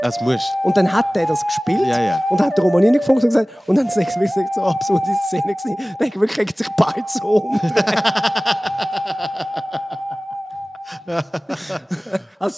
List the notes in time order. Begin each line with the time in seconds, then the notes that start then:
0.09 F5
0.32 G5
1.19 G#5
1.65 G5
2.51 D5
3.84 F5
4.31 G5
6.62 G5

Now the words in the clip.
Das musst Und dann hat er das gespielt Ja, ja. und hat der Roman reingefunkt und gesagt, und dann ist es wirklich so eine absurde Szene gewesen. Dann wirklich sich beide so umgedreht. also